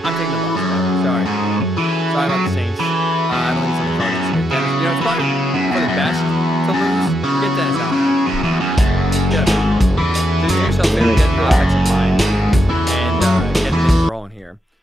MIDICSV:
0, 0, Header, 1, 5, 480
1, 0, Start_track
1, 0, Key_signature, 3, "minor"
1, 0, Tempo, 684151
1, 389, Time_signature, 4, 2, 24, 8
1, 9886, End_track
2, 0, Start_track
2, 0, Title_t, "Transistor combo organ"
2, 0, Program_c, 0, 18
2, 0, Note_on_c, 0, 61, 62
2, 0, Note_on_c, 0, 66, 59
2, 0, Note_on_c, 0, 68, 57
2, 0, Note_on_c, 0, 69, 72
2, 2291, Note_off_c, 0, 68, 0
2, 2292, Note_off_c, 0, 61, 0
2, 2293, Note_off_c, 0, 69, 0
2, 2329, Note_on_c, 0, 59, 64
2, 2330, Note_on_c, 0, 54, 64
2, 2332, Note_on_c, 0, 64, 57
2, 2332, Note_on_c, 0, 68, 70
2, 6140, Note_off_c, 0, 54, 0
2, 6140, Note_off_c, 0, 59, 0
2, 6141, Note_off_c, 0, 64, 0
2, 6141, Note_off_c, 0, 68, 0
2, 6171, Note_on_c, 0, 61, 61
2, 6172, Note_on_c, 0, 69, 68
2, 6173, Note_on_c, 0, 68, 69
2, 9886, Note_off_c, 0, 61, 0
2, 9886, Note_off_c, 0, 66, 0
2, 9886, Note_off_c, 0, 68, 0
2, 9886, Note_off_c, 0, 69, 0
2, 9886, End_track
3, 0, Start_track
3, 0, Title_t, "Overdriven electric guitar"
3, 0, Program_c, 1, 29
3, 31, Note_on_c, 1, 52, 97
3, 384, Note_off_c, 1, 52, 0
3, 394, Note_on_c, 1, 42, 105
3, 867, Note_off_c, 1, 42, 0
3, 881, Note_on_c, 1, 44, 91
3, 1110, Note_off_c, 1, 44, 0
3, 1124, Note_on_c, 1, 42, 73
3, 1239, Note_off_c, 1, 42, 0
3, 1240, Note_on_c, 1, 52, 101
3, 1591, Note_off_c, 1, 52, 0
3, 1607, Note_on_c, 1, 54, 102
3, 1714, Note_off_c, 1, 54, 0
3, 1724, Note_on_c, 1, 42, 71
3, 1912, Note_off_c, 1, 42, 0
3, 1961, Note_on_c, 1, 52, 98
3, 2312, Note_off_c, 1, 52, 0
3, 2324, Note_on_c, 1, 40, 106
3, 2795, Note_off_c, 1, 40, 0
3, 2804, Note_on_c, 1, 42, 101
3, 3035, Note_off_c, 1, 42, 0
3, 3040, Note_on_c, 1, 40, 70
3, 3160, Note_off_c, 1, 40, 0
3, 3164, Note_on_c, 1, 49, 96
3, 3514, Note_off_c, 1, 49, 0
3, 3517, Note_on_c, 1, 52, 97
3, 3631, Note_off_c, 1, 52, 0
3, 3643, Note_on_c, 1, 49, 96
3, 3875, Note_off_c, 1, 49, 0
3, 3885, Note_on_c, 1, 42, 101
3, 3996, Note_off_c, 1, 42, 0
3, 4008, Note_on_c, 1, 40, 94
3, 4118, Note_off_c, 1, 40, 0
3, 4125, Note_on_c, 1, 42, 101
3, 4236, Note_off_c, 1, 42, 0
3, 4244, Note_on_c, 1, 40, 103
3, 4716, Note_off_c, 1, 40, 0
3, 4724, Note_on_c, 1, 42, 89
3, 4956, Note_off_c, 1, 42, 0
3, 4960, Note_on_c, 1, 40, 71
3, 5076, Note_on_c, 1, 49, 91
3, 5081, Note_off_c, 1, 40, 0
3, 5432, Note_off_c, 1, 49, 0
3, 5442, Note_on_c, 1, 52, 89
3, 5554, Note_off_c, 1, 52, 0
3, 5557, Note_on_c, 1, 49, 93
3, 5792, Note_off_c, 1, 49, 0
3, 5799, Note_on_c, 1, 42, 97
3, 5913, Note_off_c, 1, 42, 0
3, 5916, Note_on_c, 1, 40, 99
3, 6032, Note_off_c, 1, 40, 0
3, 6034, Note_on_c, 1, 42, 91
3, 6149, Note_off_c, 1, 42, 0
3, 6158, Note_on_c, 1, 42, 102
3, 6632, Note_off_c, 1, 42, 0
3, 6639, Note_on_c, 1, 44, 94
3, 6872, Note_off_c, 1, 44, 0
3, 6879, Note_on_c, 1, 42, 73
3, 6998, Note_on_c, 1, 52, 96
3, 7000, Note_off_c, 1, 42, 0
3, 7351, Note_off_c, 1, 52, 0
3, 7364, Note_on_c, 1, 54, 92
3, 7474, Note_off_c, 1, 54, 0
3, 7485, Note_on_c, 1, 42, 67
3, 7673, Note_off_c, 1, 42, 0
3, 7724, Note_on_c, 1, 52, 97
3, 8072, Note_off_c, 1, 52, 0
3, 8077, Note_on_c, 1, 42, 102
3, 8548, Note_off_c, 1, 42, 0
3, 8557, Note_on_c, 1, 44, 98
3, 8787, Note_off_c, 1, 44, 0
3, 8798, Note_on_c, 1, 42, 71
3, 8907, Note_on_c, 1, 52, 96
3, 8915, Note_off_c, 1, 42, 0
3, 9261, Note_off_c, 1, 52, 0
3, 9267, Note_on_c, 1, 54, 100
3, 9381, Note_off_c, 1, 54, 0
3, 9390, Note_on_c, 1, 42, 70
3, 9581, Note_off_c, 1, 42, 0
3, 9629, Note_on_c, 1, 52, 102
3, 9886, Note_off_c, 1, 52, 0
3, 9886, End_track
4, 0, Start_track
4, 0, Title_t, "Fingered electric bass"
4, 0, Program_c, 2, 33
4, 6158, Note_on_c, 2, 30, 85
4, 6611, Note_off_c, 2, 30, 0
4, 6640, Note_on_c, 2, 32, 92
4, 6863, Note_off_c, 2, 32, 0
4, 6880, Note_on_c, 2, 30, 75
4, 6992, Note_off_c, 2, 30, 0
4, 7004, Note_on_c, 2, 40, 90
4, 7336, Note_off_c, 2, 40, 0
4, 7363, Note_on_c, 2, 42, 88
4, 7472, Note_off_c, 2, 42, 0
4, 7480, Note_on_c, 2, 30, 74
4, 7702, Note_off_c, 2, 30, 0
4, 7718, Note_on_c, 2, 40, 93
4, 8052, Note_off_c, 2, 40, 0
4, 8075, Note_on_c, 2, 30, 95
4, 8526, Note_off_c, 2, 30, 0
4, 8549, Note_on_c, 2, 32, 97
4, 8774, Note_off_c, 2, 32, 0
4, 8789, Note_on_c, 2, 30, 74
4, 8902, Note_off_c, 2, 30, 0
4, 8907, Note_on_c, 2, 40, 91
4, 9242, Note_off_c, 2, 40, 0
4, 9268, Note_on_c, 2, 42, 90
4, 9379, Note_off_c, 2, 42, 0
4, 9383, Note_on_c, 2, 30, 80
4, 9608, Note_off_c, 2, 30, 0
4, 9622, Note_on_c, 2, 40, 96
4, 9886, Note_off_c, 2, 40, 0
4, 9886, End_track
5, 0, Start_track
5, 0, Title_t, "Drums"
5, 6156, Note_on_c, 9, 42, 88
5, 6158, Note_on_c, 9, 36, 103
5, 6227, Note_off_c, 9, 42, 0
5, 6228, Note_off_c, 9, 36, 0
5, 6399, Note_on_c, 9, 42, 66
5, 6401, Note_on_c, 9, 54, 66
5, 6469, Note_off_c, 9, 42, 0
5, 6471, Note_off_c, 9, 54, 0
5, 6523, Note_on_c, 9, 38, 31
5, 6593, Note_off_c, 9, 38, 0
5, 6640, Note_on_c, 9, 54, 95
5, 6642, Note_on_c, 9, 42, 93
5, 6646, Note_on_c, 9, 38, 108
5, 6710, Note_off_c, 9, 54, 0
5, 6712, Note_off_c, 9, 42, 0
5, 6716, Note_off_c, 9, 38, 0
5, 6880, Note_on_c, 9, 36, 77
5, 6881, Note_on_c, 9, 42, 65
5, 6884, Note_on_c, 9, 54, 30
5, 6950, Note_off_c, 9, 36, 0
5, 6951, Note_off_c, 9, 42, 0
5, 6954, Note_off_c, 9, 54, 0
5, 7114, Note_on_c, 9, 54, 73
5, 7121, Note_on_c, 9, 42, 85
5, 7184, Note_off_c, 9, 54, 0
5, 7191, Note_off_c, 9, 42, 0
5, 7355, Note_on_c, 9, 54, 75
5, 7359, Note_on_c, 9, 42, 61
5, 7425, Note_off_c, 9, 54, 0
5, 7429, Note_off_c, 9, 42, 0
5, 7600, Note_on_c, 9, 54, 90
5, 7601, Note_on_c, 9, 42, 86
5, 7605, Note_on_c, 9, 38, 104
5, 7670, Note_off_c, 9, 54, 0
5, 7671, Note_off_c, 9, 42, 0
5, 7675, Note_off_c, 9, 38, 0
5, 7838, Note_on_c, 9, 36, 87
5, 7839, Note_on_c, 9, 42, 63
5, 7845, Note_on_c, 9, 54, 69
5, 7908, Note_off_c, 9, 36, 0
5, 7910, Note_off_c, 9, 42, 0
5, 7916, Note_off_c, 9, 54, 0
5, 8075, Note_on_c, 9, 42, 87
5, 8076, Note_on_c, 9, 36, 109
5, 8146, Note_off_c, 9, 36, 0
5, 8146, Note_off_c, 9, 42, 0
5, 8316, Note_on_c, 9, 42, 69
5, 8316, Note_on_c, 9, 54, 70
5, 8386, Note_off_c, 9, 54, 0
5, 8387, Note_off_c, 9, 42, 0
5, 8551, Note_on_c, 9, 42, 92
5, 8555, Note_on_c, 9, 38, 111
5, 8558, Note_on_c, 9, 54, 95
5, 8621, Note_off_c, 9, 42, 0
5, 8625, Note_off_c, 9, 38, 0
5, 8628, Note_off_c, 9, 54, 0
5, 8791, Note_on_c, 9, 36, 83
5, 8791, Note_on_c, 9, 42, 68
5, 8804, Note_on_c, 9, 54, 32
5, 8861, Note_off_c, 9, 36, 0
5, 8861, Note_off_c, 9, 42, 0
5, 8874, Note_off_c, 9, 54, 0
5, 9027, Note_on_c, 9, 42, 86
5, 9041, Note_on_c, 9, 54, 72
5, 9097, Note_off_c, 9, 42, 0
5, 9111, Note_off_c, 9, 54, 0
5, 9271, Note_on_c, 9, 42, 69
5, 9278, Note_on_c, 9, 54, 82
5, 9341, Note_off_c, 9, 42, 0
5, 9348, Note_off_c, 9, 54, 0
5, 9504, Note_on_c, 9, 42, 93
5, 9508, Note_on_c, 9, 38, 106
5, 9511, Note_on_c, 9, 54, 92
5, 9574, Note_off_c, 9, 42, 0
5, 9578, Note_off_c, 9, 38, 0
5, 9581, Note_off_c, 9, 54, 0
5, 9743, Note_on_c, 9, 36, 90
5, 9744, Note_on_c, 9, 42, 71
5, 9754, Note_on_c, 9, 54, 79
5, 9814, Note_off_c, 9, 36, 0
5, 9814, Note_off_c, 9, 42, 0
5, 9824, Note_off_c, 9, 54, 0
5, 9886, End_track
0, 0, End_of_file